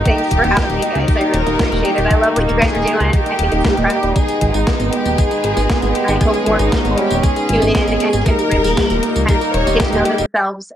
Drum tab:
HH |xxxxxxxxxxxxxxxx|xxxxxxxxxxxxxxxx|xxxxxxxxxxxxxxxx|xxxxxxxxxxxxxxxx|
TB |----------------|----------------|xx-xxx-xxx-xxx-x|xx-xxx-xxx-xxx-x|
SD |----o------oo---|----o-------o---|----o------oo---|----o-------o---|
BD |o-o-o---o---o---|o---o---o---o---|o-o-o---o---o---|o---o---o---o---|

HH |xxxxxxxxxxxxxxxx|
TB |xx-xxx-xxx-xxx-x|
SD |----o------oo---|
BD |o-o-o---o---o---|